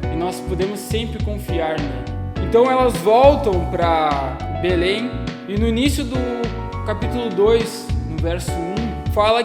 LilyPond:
<<
  \new Staff \with { instrumentName = "Grand piano" } { \time 4/4 \key b \minor \tempo 4 = 103 << { r1 | r4. a''8 fis''4 e''8 fis''16 e''16~ | e''16 r2. ais''16 cis'''16 ais''16~ | ais''16 r2. r8. | } \\ { <b, d' fis' b' fis''>4. r4 <d' fis' b' fis''>4 r8 | <b, cis' e' a' e''>4. r4 <cis' e' a' e''>4 r8 | <b, cis' fis' ais' e''>4. r4 <cis' fis' ais' e''>4 r8 | <b, d' fis' a' fis''>4. r4 <d' fis' a' fis''>4 r8 | } >> }
  \new Staff \with { instrumentName = "Fretless electric bass" } { \clef bass \time 4/4 \key b \minor b,,16 r8 d,16 r8 d,8 b,,8 r8 a,,8 fis,,8 | b,,16 r8 a,,16 r8 a,,8 b,,8 r8 cis,8 fis,,8 | b,,16 r8 ais,,16 r8 cis,8 ais,,8 r8 a,,8 fis,,8 | b,,16 r8 a,,16 r8 a,,8 b,,8 r8 d,8 fis,,8 | }
  \new DrumStaff \with { instrumentName = "Drums" } \drummode { \time 4/4 <hh bd>8 hh8 <hh sn>8 <hh bd>8 <hh bd>8 <hh bd>8 <hh sn>8 hh8 | <hh bd>8 hh8 <hh sn>8 <hh bd>8 <hh bd>8 <hh bd>8 <hh sn>8 hh8 | <hh bd>8 hh8 <hh sn>8 <hh bd>8 <hh bd>8 <hh bd>8 <hh sn>8 hh8 | <hh bd>8 hh8 <hh sn>8 <hh bd>8 <hh bd>8 <hh bd>8 <hh sn>8 <hh bd>8 | }
>>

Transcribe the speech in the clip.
e nós podemos sempre confiar nele. Então elas voltam para Belém e no início do capítulo 2, no verso 1, fala